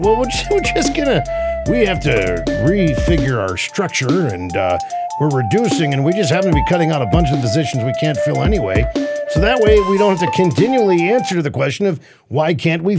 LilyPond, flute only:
\new Staff \with { instrumentName = "Flute" } { \time 4/4 \key f \major \tempo 4 = 148 a''8 g''8 f''4~ f''16 e''8 f''16 e''4 | d''8 f''8 e''4 d''8. d''4~ d''16 | c'''8 bes''8 a''4~ a''16 g''8 a''16 g''4 | f''8 a''8 g''4~ g''16 f''8 e''8. d''8 |
a''8 g''8 f''4~ f''16 e''8 f''16 e''4 | d''8 f''8 e''4 d''8. d''4~ d''16 | c'''8 bes''8 a''4~ a''16 g''8 a''16 g''4 | }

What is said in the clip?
Well, we're just, we're just gonna we have to refigure our structure and uh, we're reducing, and we just happen to be cutting out a bunch of positions we can't fill anyway. So that way we don't have to continually answer the question of why can't we